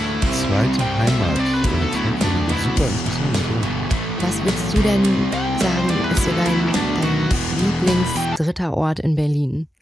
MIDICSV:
0, 0, Header, 1, 5, 480
1, 0, Start_track
1, 0, Key_signature, 1, "minor"
1, 0, Tempo, 566572
1, 436, Time_signature, 4, 2, 24, 8
1, 7083, End_track
2, 0, Start_track
2, 0, Title_t, "Lead electric guitar"
2, 0, Program_c, 0, 29
2, 0, Note_on_c, 0, 64, 103
2, 429, Note_off_c, 0, 64, 0
2, 684, Note_on_c, 0, 79, 99
2, 913, Note_off_c, 0, 79, 0
2, 917, Note_on_c, 0, 76, 93
2, 1033, Note_off_c, 0, 76, 0
2, 1045, Note_on_c, 0, 72, 85
2, 1179, Note_off_c, 0, 72, 0
2, 1179, Note_on_c, 0, 74, 90
2, 1299, Note_off_c, 0, 74, 0
2, 1299, Note_on_c, 0, 71, 89
2, 1405, Note_off_c, 0, 71, 0
2, 1417, Note_on_c, 0, 64, 91
2, 1524, Note_off_c, 0, 64, 0
2, 1538, Note_on_c, 0, 69, 94
2, 1643, Note_on_c, 0, 64, 91
2, 1644, Note_off_c, 0, 69, 0
2, 1756, Note_off_c, 0, 64, 0
2, 1888, Note_on_c, 0, 62, 99
2, 2115, Note_off_c, 0, 62, 0
2, 2137, Note_on_c, 0, 64, 97
2, 2360, Note_off_c, 0, 64, 0
2, 4524, Note_on_c, 0, 79, 111
2, 4753, Note_off_c, 0, 79, 0
2, 4756, Note_on_c, 0, 76, 89
2, 4873, Note_off_c, 0, 76, 0
2, 4889, Note_on_c, 0, 72, 76
2, 4997, Note_off_c, 0, 72, 0
2, 4997, Note_on_c, 0, 74, 87
2, 5116, Note_off_c, 0, 74, 0
2, 5116, Note_on_c, 0, 71, 80
2, 5233, Note_off_c, 0, 71, 0
2, 5236, Note_on_c, 0, 64, 108
2, 5349, Note_on_c, 0, 69, 96
2, 5353, Note_off_c, 0, 64, 0
2, 5469, Note_off_c, 0, 69, 0
2, 5477, Note_on_c, 0, 64, 97
2, 5593, Note_off_c, 0, 64, 0
2, 5715, Note_on_c, 0, 62, 100
2, 5949, Note_off_c, 0, 62, 0
2, 5955, Note_on_c, 0, 66, 90
2, 6189, Note_off_c, 0, 66, 0
2, 6678, Note_on_c, 0, 83, 121
2, 6910, Note_off_c, 0, 83, 0
2, 6920, Note_on_c, 0, 79, 101
2, 7053, Note_off_c, 0, 79, 0
2, 7053, Note_on_c, 0, 81, 88
2, 7083, Note_off_c, 0, 81, 0
2, 7083, End_track
3, 0, Start_track
3, 0, Title_t, "Overdriven electric guitar"
3, 0, Program_c, 1, 29
3, 0, Note_on_c, 1, 45, 83
3, 0, Note_on_c, 1, 52, 85
3, 0, Note_on_c, 1, 57, 105
3, 180, Note_off_c, 1, 45, 0
3, 183, Note_off_c, 1, 52, 0
3, 185, Note_off_c, 1, 57, 0
3, 194, Note_on_c, 1, 48, 90
3, 201, Note_on_c, 1, 55, 92
3, 202, Note_on_c, 1, 60, 99
3, 428, Note_off_c, 1, 48, 0
3, 432, Note_off_c, 1, 55, 0
3, 434, Note_off_c, 1, 60, 0
3, 438, Note_on_c, 1, 48, 100
3, 442, Note_on_c, 1, 55, 102
3, 444, Note_on_c, 1, 60, 110
3, 666, Note_off_c, 1, 48, 0
3, 670, Note_off_c, 1, 55, 0
3, 674, Note_off_c, 1, 60, 0
3, 676, Note_on_c, 1, 48, 73
3, 680, Note_on_c, 1, 55, 94
3, 684, Note_on_c, 1, 60, 88
3, 900, Note_off_c, 1, 48, 0
3, 904, Note_off_c, 1, 55, 0
3, 907, Note_off_c, 1, 60, 0
3, 910, Note_on_c, 1, 48, 96
3, 914, Note_on_c, 1, 55, 91
3, 918, Note_on_c, 1, 60, 95
3, 1138, Note_off_c, 1, 48, 0
3, 1142, Note_off_c, 1, 55, 0
3, 1148, Note_off_c, 1, 60, 0
3, 1148, Note_on_c, 1, 48, 87
3, 1153, Note_on_c, 1, 55, 96
3, 1158, Note_on_c, 1, 60, 101
3, 1378, Note_off_c, 1, 48, 0
3, 1380, Note_off_c, 1, 55, 0
3, 1383, Note_off_c, 1, 60, 0
3, 1392, Note_on_c, 1, 47, 105
3, 1395, Note_on_c, 1, 54, 108
3, 1399, Note_on_c, 1, 59, 109
3, 1626, Note_off_c, 1, 47, 0
3, 1633, Note_off_c, 1, 54, 0
3, 1636, Note_on_c, 1, 47, 87
3, 1637, Note_off_c, 1, 59, 0
3, 1644, Note_on_c, 1, 54, 101
3, 1647, Note_on_c, 1, 59, 104
3, 1865, Note_off_c, 1, 47, 0
3, 1869, Note_off_c, 1, 54, 0
3, 1869, Note_off_c, 1, 59, 0
3, 1876, Note_on_c, 1, 47, 78
3, 1879, Note_on_c, 1, 54, 86
3, 1879, Note_on_c, 1, 59, 91
3, 2096, Note_off_c, 1, 47, 0
3, 2104, Note_off_c, 1, 54, 0
3, 2107, Note_on_c, 1, 47, 83
3, 2108, Note_off_c, 1, 59, 0
3, 2115, Note_on_c, 1, 54, 86
3, 2118, Note_on_c, 1, 59, 90
3, 2337, Note_off_c, 1, 47, 0
3, 2341, Note_off_c, 1, 54, 0
3, 2343, Note_off_c, 1, 59, 0
3, 2344, Note_on_c, 1, 40, 105
3, 2350, Note_on_c, 1, 47, 100
3, 2352, Note_on_c, 1, 52, 113
3, 2571, Note_off_c, 1, 40, 0
3, 2581, Note_off_c, 1, 47, 0
3, 2581, Note_on_c, 1, 40, 89
3, 2582, Note_off_c, 1, 52, 0
3, 2591, Note_on_c, 1, 47, 80
3, 2592, Note_on_c, 1, 52, 89
3, 2815, Note_off_c, 1, 40, 0
3, 2824, Note_off_c, 1, 47, 0
3, 2825, Note_on_c, 1, 40, 88
3, 2827, Note_off_c, 1, 52, 0
3, 2835, Note_on_c, 1, 47, 94
3, 2837, Note_on_c, 1, 52, 98
3, 3057, Note_off_c, 1, 40, 0
3, 3062, Note_off_c, 1, 47, 0
3, 3065, Note_off_c, 1, 52, 0
3, 3067, Note_on_c, 1, 40, 99
3, 3072, Note_on_c, 1, 47, 103
3, 3075, Note_on_c, 1, 52, 103
3, 3296, Note_off_c, 1, 52, 0
3, 3297, Note_off_c, 1, 40, 0
3, 3297, Note_off_c, 1, 47, 0
3, 3300, Note_on_c, 1, 45, 98
3, 3306, Note_on_c, 1, 52, 117
3, 3309, Note_on_c, 1, 57, 117
3, 3537, Note_off_c, 1, 45, 0
3, 3542, Note_off_c, 1, 52, 0
3, 3547, Note_on_c, 1, 45, 100
3, 3548, Note_off_c, 1, 57, 0
3, 3552, Note_on_c, 1, 52, 111
3, 3558, Note_on_c, 1, 57, 97
3, 3772, Note_off_c, 1, 45, 0
3, 3774, Note_off_c, 1, 52, 0
3, 3778, Note_off_c, 1, 57, 0
3, 3782, Note_on_c, 1, 45, 85
3, 3784, Note_on_c, 1, 52, 89
3, 3788, Note_on_c, 1, 57, 92
3, 4015, Note_off_c, 1, 45, 0
3, 4016, Note_off_c, 1, 52, 0
3, 4018, Note_off_c, 1, 57, 0
3, 4029, Note_on_c, 1, 48, 86
3, 4029, Note_on_c, 1, 55, 94
3, 4037, Note_on_c, 1, 60, 97
3, 4255, Note_off_c, 1, 48, 0
3, 4261, Note_off_c, 1, 55, 0
3, 4265, Note_on_c, 1, 48, 94
3, 4267, Note_off_c, 1, 60, 0
3, 4271, Note_on_c, 1, 55, 104
3, 4277, Note_on_c, 1, 60, 97
3, 4497, Note_off_c, 1, 48, 0
3, 4503, Note_off_c, 1, 55, 0
3, 4507, Note_on_c, 1, 48, 83
3, 4508, Note_off_c, 1, 60, 0
3, 4513, Note_on_c, 1, 55, 79
3, 4518, Note_on_c, 1, 60, 86
3, 4734, Note_off_c, 1, 48, 0
3, 4741, Note_off_c, 1, 55, 0
3, 4744, Note_off_c, 1, 60, 0
3, 4744, Note_on_c, 1, 48, 74
3, 4751, Note_on_c, 1, 55, 91
3, 4755, Note_on_c, 1, 60, 95
3, 4972, Note_off_c, 1, 48, 0
3, 4978, Note_off_c, 1, 55, 0
3, 4981, Note_off_c, 1, 60, 0
3, 4982, Note_on_c, 1, 48, 88
3, 4988, Note_on_c, 1, 55, 99
3, 4991, Note_on_c, 1, 60, 93
3, 5215, Note_off_c, 1, 48, 0
3, 5218, Note_off_c, 1, 55, 0
3, 5219, Note_off_c, 1, 60, 0
3, 5223, Note_on_c, 1, 47, 108
3, 5229, Note_on_c, 1, 59, 127
3, 5230, Note_on_c, 1, 54, 103
3, 5454, Note_off_c, 1, 47, 0
3, 5459, Note_off_c, 1, 54, 0
3, 5464, Note_on_c, 1, 47, 84
3, 5465, Note_off_c, 1, 59, 0
3, 5469, Note_on_c, 1, 54, 107
3, 5475, Note_on_c, 1, 59, 102
3, 5699, Note_off_c, 1, 47, 0
3, 5705, Note_off_c, 1, 54, 0
3, 5709, Note_off_c, 1, 59, 0
3, 5709, Note_on_c, 1, 47, 88
3, 5715, Note_on_c, 1, 54, 90
3, 5720, Note_on_c, 1, 59, 96
3, 5945, Note_off_c, 1, 47, 0
3, 5950, Note_off_c, 1, 54, 0
3, 5955, Note_off_c, 1, 59, 0
3, 5955, Note_on_c, 1, 47, 80
3, 5960, Note_on_c, 1, 54, 89
3, 5965, Note_on_c, 1, 59, 90
3, 6181, Note_off_c, 1, 47, 0
3, 6184, Note_off_c, 1, 54, 0
3, 6186, Note_off_c, 1, 59, 0
3, 6191, Note_on_c, 1, 40, 99
3, 6197, Note_on_c, 1, 47, 90
3, 6202, Note_on_c, 1, 52, 110
3, 6419, Note_off_c, 1, 40, 0
3, 6426, Note_off_c, 1, 47, 0
3, 6429, Note_off_c, 1, 52, 0
3, 6430, Note_on_c, 1, 40, 81
3, 6436, Note_on_c, 1, 47, 79
3, 6440, Note_on_c, 1, 52, 89
3, 6658, Note_off_c, 1, 40, 0
3, 6661, Note_off_c, 1, 47, 0
3, 6669, Note_off_c, 1, 52, 0
3, 6669, Note_on_c, 1, 40, 85
3, 6671, Note_on_c, 1, 47, 86
3, 6679, Note_on_c, 1, 52, 99
3, 6892, Note_off_c, 1, 40, 0
3, 6901, Note_off_c, 1, 47, 0
3, 6902, Note_on_c, 1, 40, 95
3, 6904, Note_off_c, 1, 52, 0
3, 6911, Note_on_c, 1, 47, 91
3, 6914, Note_on_c, 1, 52, 92
3, 7083, Note_off_c, 1, 40, 0
3, 7083, Note_off_c, 1, 47, 0
3, 7083, Note_off_c, 1, 52, 0
3, 7083, End_track
4, 0, Start_track
4, 0, Title_t, "Picked electric bass"
4, 0, Program_c, 2, 34
4, 0, Note_on_c, 2, 38, 90
4, 143, Note_off_c, 2, 38, 0
4, 188, Note_on_c, 2, 36, 101
4, 375, Note_off_c, 2, 36, 0
4, 435, Note_on_c, 2, 36, 81
4, 620, Note_off_c, 2, 36, 0
4, 680, Note_on_c, 2, 36, 95
4, 863, Note_off_c, 2, 36, 0
4, 916, Note_on_c, 2, 36, 90
4, 1100, Note_off_c, 2, 36, 0
4, 1152, Note_on_c, 2, 36, 94
4, 1390, Note_off_c, 2, 36, 0
4, 1390, Note_on_c, 2, 38, 89
4, 1577, Note_off_c, 2, 38, 0
4, 1634, Note_on_c, 2, 38, 85
4, 1819, Note_off_c, 2, 38, 0
4, 1865, Note_on_c, 2, 38, 95
4, 2054, Note_off_c, 2, 38, 0
4, 2106, Note_on_c, 2, 38, 98
4, 2294, Note_off_c, 2, 38, 0
4, 2348, Note_on_c, 2, 28, 83
4, 2535, Note_off_c, 2, 28, 0
4, 2586, Note_on_c, 2, 28, 102
4, 2774, Note_off_c, 2, 28, 0
4, 2830, Note_on_c, 2, 28, 93
4, 3017, Note_off_c, 2, 28, 0
4, 3065, Note_on_c, 2, 31, 84
4, 3254, Note_off_c, 2, 31, 0
4, 3312, Note_on_c, 2, 33, 91
4, 3498, Note_off_c, 2, 33, 0
4, 3549, Note_on_c, 2, 31, 88
4, 3736, Note_off_c, 2, 31, 0
4, 3784, Note_on_c, 2, 35, 94
4, 3973, Note_off_c, 2, 35, 0
4, 4033, Note_on_c, 2, 36, 96
4, 4218, Note_off_c, 2, 36, 0
4, 4269, Note_on_c, 2, 36, 96
4, 4456, Note_off_c, 2, 36, 0
4, 4511, Note_on_c, 2, 36, 99
4, 4697, Note_off_c, 2, 36, 0
4, 4753, Note_on_c, 2, 36, 99
4, 4938, Note_off_c, 2, 36, 0
4, 4988, Note_on_c, 2, 40, 81
4, 5231, Note_off_c, 2, 40, 0
4, 5231, Note_on_c, 2, 38, 92
4, 5417, Note_off_c, 2, 38, 0
4, 5474, Note_on_c, 2, 38, 91
4, 5659, Note_off_c, 2, 38, 0
4, 5713, Note_on_c, 2, 38, 85
4, 5898, Note_off_c, 2, 38, 0
4, 5954, Note_on_c, 2, 38, 96
4, 6139, Note_off_c, 2, 38, 0
4, 6191, Note_on_c, 2, 28, 90
4, 6377, Note_off_c, 2, 28, 0
4, 6430, Note_on_c, 2, 28, 85
4, 6617, Note_off_c, 2, 28, 0
4, 6667, Note_on_c, 2, 28, 95
4, 6855, Note_off_c, 2, 28, 0
4, 6907, Note_on_c, 2, 40, 92
4, 7083, Note_off_c, 2, 40, 0
4, 7083, End_track
5, 0, Start_track
5, 0, Title_t, "Drums"
5, 186, Note_on_c, 9, 49, 88
5, 189, Note_on_c, 9, 36, 106
5, 271, Note_off_c, 9, 49, 0
5, 274, Note_off_c, 9, 36, 0
5, 669, Note_on_c, 9, 51, 74
5, 753, Note_off_c, 9, 51, 0
5, 907, Note_on_c, 9, 51, 91
5, 910, Note_on_c, 9, 38, 107
5, 992, Note_off_c, 9, 51, 0
5, 994, Note_off_c, 9, 38, 0
5, 1149, Note_on_c, 9, 51, 72
5, 1234, Note_off_c, 9, 51, 0
5, 1390, Note_on_c, 9, 36, 117
5, 1390, Note_on_c, 9, 51, 98
5, 1474, Note_off_c, 9, 51, 0
5, 1475, Note_off_c, 9, 36, 0
5, 1631, Note_on_c, 9, 51, 73
5, 1716, Note_off_c, 9, 51, 0
5, 1870, Note_on_c, 9, 51, 94
5, 1873, Note_on_c, 9, 38, 108
5, 1955, Note_off_c, 9, 51, 0
5, 1957, Note_off_c, 9, 38, 0
5, 2111, Note_on_c, 9, 51, 72
5, 2196, Note_off_c, 9, 51, 0
5, 2345, Note_on_c, 9, 57, 106
5, 2349, Note_on_c, 9, 36, 114
5, 2430, Note_off_c, 9, 57, 0
5, 2433, Note_off_c, 9, 36, 0
5, 2592, Note_on_c, 9, 51, 67
5, 2677, Note_off_c, 9, 51, 0
5, 2831, Note_on_c, 9, 51, 82
5, 2834, Note_on_c, 9, 38, 103
5, 2916, Note_off_c, 9, 51, 0
5, 2918, Note_off_c, 9, 38, 0
5, 3074, Note_on_c, 9, 51, 63
5, 3159, Note_off_c, 9, 51, 0
5, 3312, Note_on_c, 9, 36, 127
5, 3313, Note_on_c, 9, 51, 98
5, 3396, Note_off_c, 9, 36, 0
5, 3398, Note_off_c, 9, 51, 0
5, 3558, Note_on_c, 9, 51, 73
5, 3643, Note_off_c, 9, 51, 0
5, 3796, Note_on_c, 9, 51, 96
5, 3799, Note_on_c, 9, 38, 113
5, 3881, Note_off_c, 9, 51, 0
5, 3884, Note_off_c, 9, 38, 0
5, 4033, Note_on_c, 9, 36, 106
5, 4039, Note_on_c, 9, 51, 71
5, 4118, Note_off_c, 9, 36, 0
5, 4124, Note_off_c, 9, 51, 0
5, 4274, Note_on_c, 9, 51, 106
5, 4359, Note_off_c, 9, 51, 0
5, 4509, Note_on_c, 9, 51, 70
5, 4594, Note_off_c, 9, 51, 0
5, 4748, Note_on_c, 9, 51, 92
5, 4751, Note_on_c, 9, 38, 107
5, 4833, Note_off_c, 9, 51, 0
5, 4836, Note_off_c, 9, 38, 0
5, 4987, Note_on_c, 9, 51, 74
5, 5072, Note_off_c, 9, 51, 0
5, 5225, Note_on_c, 9, 51, 114
5, 5228, Note_on_c, 9, 36, 123
5, 5310, Note_off_c, 9, 51, 0
5, 5313, Note_off_c, 9, 36, 0
5, 5469, Note_on_c, 9, 51, 82
5, 5554, Note_off_c, 9, 51, 0
5, 5708, Note_on_c, 9, 51, 95
5, 5711, Note_on_c, 9, 38, 112
5, 5793, Note_off_c, 9, 51, 0
5, 5795, Note_off_c, 9, 38, 0
5, 5950, Note_on_c, 9, 51, 71
5, 6035, Note_off_c, 9, 51, 0
5, 6190, Note_on_c, 9, 57, 104
5, 6191, Note_on_c, 9, 36, 117
5, 6275, Note_off_c, 9, 36, 0
5, 6275, Note_off_c, 9, 57, 0
5, 6430, Note_on_c, 9, 51, 70
5, 6514, Note_off_c, 9, 51, 0
5, 6670, Note_on_c, 9, 51, 82
5, 6672, Note_on_c, 9, 38, 93
5, 6755, Note_off_c, 9, 51, 0
5, 6757, Note_off_c, 9, 38, 0
5, 6910, Note_on_c, 9, 51, 66
5, 6995, Note_off_c, 9, 51, 0
5, 7083, End_track
0, 0, End_of_file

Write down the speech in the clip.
zweite Heimat, äh, Zweitfamilie. Super interessant, ja. Was würdest du denn sagen, ist so dein, dein Lieblings-dritter Ort in Berlin?